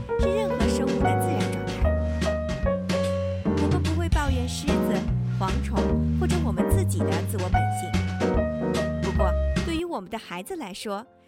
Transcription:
0.06 0.22 A#4 medium
0.06 muted upright bass stroke soft
0.19 0.57 D#2 medium
0.19 0.49 C#5 medium
0.19 brush sweep soft
0.19 kick soft
0.50 0.87 B4 medium
0.59 0.99 D#2 medium
0.59 1.01 G3 medium
0.59 0.99 A#3 medium
0.59 0.99 B3 medium
0.59 1.00 C#4 medium
0.59 snare medium
0.59 hi-hat pedal medium
0.87 snare soft
1.00 1.78 G#1 medium
1.00 2.15 F#3 medium
1.00 2.15 A#3 medium
1.00 2.15 B3 medium
1.00 2.15 C#4 medium
1.00 brush sweep soft
1.00 kick soft
1.04 1.67 F#5 loud
1.40 snare medium
1.40 hi-hat pedal medium
1.67 snare soft
1.81 2.46 D#2 medium
1.81 2.24 D#5 medium
1.81 brush sweep soft
1.81 kick soft
2.21 snare medium
2.21 hi-hat pedal medium
2.26 2.67 D#5 medium
2.49 2.62 C#3 medium
2.49 snare soft
2.63 3.41 F#2 medium
2.63 2.72 C#5 medium
2.63 brush sweep soft
2.63 kick soft
2.89 snare medium
2.89 ride medium
2.93 3.30 C#5 medium
3.03 hi-hat pedal medium
3.45 4.09 F2 medium
3.45 3.70 D#3 medium
3.45 3.70 G3 medium
3.45 3.70 A3 medium
3.45 3.71 D4 medium
3.57 snare medium
3.71 mid tom medium
3.84 snare medium
3.84 hi-hat pedal medium
4.12 muted upright bass stroke soft
4.12 kick medium
4.12 crash medium
4.26 4.65 E2 medium
4.26 brush sweep soft
4.26 kick soft
4.67 5.05 D#2 medium
4.67 4.92 F#3 medium
4.67 4.93 G#3 medium
4.67 4.93 B3 medium
4.67 4.93 D#4 medium
4.67 snare medium
4.67 hi-hat pedal medium
4.94 snare soft
5.08 5.46 B1 medium
5.08 brush sweep soft
5.08 kick soft
5.47 5.87 C#2 medium
5.47 snare medium
5.47 hi-hat pedal medium
5.76 5.89 G3 medium
5.76 5.89 A#3 medium
5.76 5.89 C#4 medium
5.76 5.89 D#4 medium
5.76 snare soft
5.89 6.53 D#2 medium
5.89 brush sweep medium
5.89 kick soft
6.30 snare medium
6.30 hi-hat pedal medium
6.58 6.70 G3 medium
6.58 6.71 A#3 medium
6.58 6.71 C#4 medium
6.58 6.71 D#4 medium
6.58 muted upright bass stroke soft
6.71 7.49 G2 medium
6.71 brush sweep soft
6.71 kick soft
6.99 7.11 G3 medium
6.99 7.11 A#3 medium
6.99 7.12 C#4 medium
6.99 7.12 D#4 medium
7.11 snare medium
7.11 hi-hat pedal soft
7.38 snare soft
7.53 7.91 G#2 medium
7.53 8.31 F#5 loud
7.53 brush sweep soft
7.53 kick soft
7.93 8.31 F#2 medium
7.93 snare medium
7.93 hi-hat pedal medium
8.07 snare soft
8.20 8.33 F#3 medium
8.20 8.33 A#3 medium
8.20 8.34 B3 medium
8.20 8.34 D#4 medium
8.20 snare soft
8.34 9.12 D#2 medium
8.34 8.76 D#5 medium
8.34 brush sweep soft
8.34 kick soft
8.61 8.74 F#3 medium
8.61 8.74 A#3 medium
8.61 8.74 B3 medium
8.61 8.74 D#4 medium
8.74 9.18 D#5 medium
8.74 snare medium
8.74 hi-hat pedal medium
9.02 snare soft
9.15 9.53 C#2 medium
9.15 brush sweep medium
9.15 kick soft
9.19 9.79 D#5 medium
9.56 9.79 C#2 medium
9.56 snare medium
9.56 hi-hat pedal medium

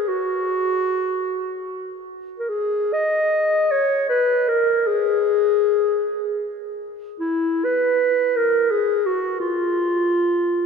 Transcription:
0.08 2.02 F#4 medium
2.39 2.51 A#4 medium
2.49 2.95 G#4 medium
2.93 3.73 D#5 medium
3.71 4.08 C#5 medium
4.09 4.50 B4 medium
4.48 4.89 A#4 medium
4.87 6.74 G#4 medium
7.20 7.66 E4 medium
7.64 8.38 B4 medium
8.36 8.72 A#4 medium
8.71 9.07 G#4 medium
9.06 9.39 F#4 medium
9.40 10.66 F4 medium

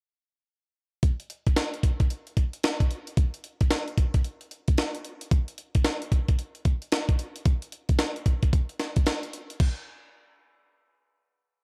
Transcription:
1.03 kick loud
1.03 closed hi-hat medium
1.20 closed hi-hat medium
1.30 closed hi-hat medium
1.47 kick medium
1.47 closed hi-hat soft
1.56 snare loud
1.56 closed hi-hat medium
1.74 closed hi-hat soft
1.83 kick medium
1.83 closed hi-hat medium
2.00 kick medium
2.00 closed hi-hat soft
2.10 closed hi-hat medium
2.27 closed hi-hat soft
2.37 kick medium
2.37 closed hi-hat medium
2.53 closed hi-hat medium
2.63 snare loud
2.63 closed hi-hat medium
2.80 kick medium
2.80 closed hi-hat soft
2.91 closed hi-hat medium
3.07 closed hi-hat medium
3.17 kick loud
3.17 closed hi-hat medium
3.34 closed hi-hat medium
3.44 closed hi-hat medium
3.61 kick medium
3.61 closed hi-hat soft
3.71 snare loud
3.71 closed hi-hat medium
3.88 closed hi-hat soft
3.98 kick medium
3.98 closed hi-hat medium
4.14 kick medium
4.14 closed hi-hat medium
4.24 closed hi-hat medium
4.41 closed hi-hat soft
4.51 closed hi-hat medium
4.68 kick medium
4.68 closed hi-hat soft
4.78 snare loud
4.78 closed hi-hat medium
4.95 closed hi-hat soft
5.05 closed hi-hat medium
5.21 closed hi-hat medium
5.31 kick loud
5.31 closed hi-hat medium
5.48 closed hi-hat medium
5.58 closed hi-hat medium
5.75 kick medium
5.75 closed hi-hat medium
5.85 snare loud
5.85 closed hi-hat medium
6.02 closed hi-hat soft
6.12 kick medium
6.12 closed hi-hat medium
6.28 kick medium
6.28 closed hi-hat medium
6.39 closed hi-hat medium
6.55 closed hi-hat soft
6.65 kick medium
6.65 closed hi-hat medium
6.82 closed hi-hat soft
6.92 snare loud
6.92 closed hi-hat medium
7.09 kick medium
7.09 closed hi-hat medium
7.19 closed hi-hat medium
7.36 closed hi-hat medium
7.45 kick loud
7.45 closed hi-hat medium
7.62 closed hi-hat medium
7.72 closed hi-hat medium
7.89 kick medium
7.89 closed hi-hat medium
7.99 snare loud
7.99 closed hi-hat medium
8.16 closed hi-hat soft
8.26 kick medium
8.26 closed hi-hat medium
8.43 kick medium
8.43 closed hi-hat medium
8.53 kick medium
8.53 closed hi-hat medium
8.69 closed hi-hat soft
8.79 snare medium
8.79 closed hi-hat medium
8.96 kick medium
8.96 closed hi-hat soft
9.06 snare loud
9.06 closed hi-hat medium
9.23 closed hi-hat soft
9.33 closed hi-hat medium
9.50 closed hi-hat medium
9.60 kick loud
9.60 crash medium

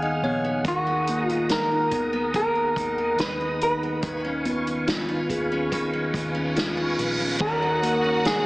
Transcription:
0.00 0.18 D#2 medium
0.00 0.61 D#3 medium
0.00 0.65 D#3 medium
0.00 0.24 B3 medium
0.00 0.44 B3 soft
0.00 1.08 D#4 medium
0.00 0.23 G#4 medium
0.00 3.98 G#4 soft
0.00 0.22 D#5 soft
0.00 0.66 F5 medium
0.00 0.67 F#5 soft
0.00 3.98 F#5 soft
0.00 0.61 G#5 soft
0.00 0.66 G#5 medium
0.00 0.61 F6 medium
0.22 0.62 A#1 medium
0.22 0.64 B3 medium
0.22 0.65 G#4 medium
0.22 0.62 C#5 medium
0.45 0.86 B3 medium
0.64 1.87 D#2 medium
0.64 2.33 D#3 medium
0.64 3.18 D#3 medium
0.64 1.26 F#4 medium
0.64 1.48 A#4 medium
0.64 3.99 A#5 soft
0.64 4.00 D#6 medium
0.64 kick loud
0.64 closed hi-hat medium
0.87 1.29 B3 medium
1.07 2.73 A#3 soft
1.07 1.70 D#4 medium
1.07 closed hi-hat medium
1.26 2.12 B3 medium
1.26 1.51 F4 medium
1.26 closed hi-hat soft
1.49 3.15 D#4 soft
1.49 1.91 A#4 medium
1.49 2.31 A#4 medium
1.49 snare loud
1.49 closed hi-hat medium
1.71 2.75 D#4 medium
1.91 2.72 D#2 medium
1.91 3.57 B3 soft
1.91 2.34 A#4 medium
1.91 kick medium
1.91 closed hi-hat medium
2.13 2.55 B3 medium
2.34 4.02 D#3 medium
2.34 3.19 A#4 medium
2.34 3.20 A#4 medium
2.34 kick medium
2.34 closed hi-hat medium
2.55 2.98 B3 soft
2.76 3.15 D#2 medium
2.76 3.40 D#4 medium
2.76 kick medium
2.76 closed hi-hat medium
2.98 3.83 B3 soft
3.18 3.99 D#2 medium
3.18 4.01 D#3 medium
3.18 3.62 B4 medium
3.18 snare medium
3.18 closed hi-hat medium
3.41 4.12 D#4 medium
3.61 6.96 B4 medium
3.61 closed hi-hat medium
3.83 4.24 B3 soft
4.01 5.26 D#2 medium
4.01 7.37 D#3 medium
4.01 5.72 D#3 medium
4.01 7.37 B4 medium
4.01 4.86 B4 medium
4.01 7.36 F5 medium
4.01 7.36 G#5 soft
4.01 7.37 C#6 medium
4.01 kick medium
4.01 closed hi-hat medium
4.25 4.67 C#4 soft
4.45 6.10 B3 soft
4.45 5.07 F4 medium
4.45 closed hi-hat medium
4.67 5.51 C#4 medium
4.67 closed hi-hat soft
4.87 6.52 F4 medium
4.87 5.29 B4 medium
4.87 snare loud
4.87 closed hi-hat medium
5.09 6.13 F4 medium
5.29 6.10 D#2 medium
5.29 6.95 G#4 medium
5.29 5.71 B4 medium
5.29 kick medium
5.29 closed hi-hat medium
5.52 5.93 C#4 medium
5.71 7.40 D#3 medium
5.71 6.55 B4 soft
5.71 kick medium
5.71 closed hi-hat medium
5.71 reverse cymbal medium
5.93 6.34 C#4 medium
6.14 6.94 D#2 medium
6.14 6.76 F4 medium
6.14 kick medium
6.14 closed hi-hat medium
6.35 7.20 C#4 soft
6.56 7.38 F4 medium
6.56 6.98 B4 medium
6.56 snare loud
6.56 closed hi-hat medium
6.77 7.49 F4 medium
6.98 7.37 A#1 medium
6.98 7.49 B4 medium
6.98 closed hi-hat medium
7.20 7.65 C#4 medium
7.39 8.46 D#2 medium
7.39 8.23 D#3 medium
7.39 8.46 F#4 medium
7.39 8.26 A#4 medium
7.39 8.46 C#5 medium
7.39 8.46 F#5 medium
7.39 8.46 A#5 soft
7.39 8.46 D#6 medium
7.39 kick loud
7.39 crash medium
7.62 8.25 D#4 medium
7.83 8.46 A#3 soft
7.83 8.46 A#4 medium
7.83 closed hi-hat medium
8.04 8.44 C#4 medium
8.24 8.46 D#3 medium
8.24 8.46 G#4 medium
8.24 snare loud
8.24 closed hi-hat medium

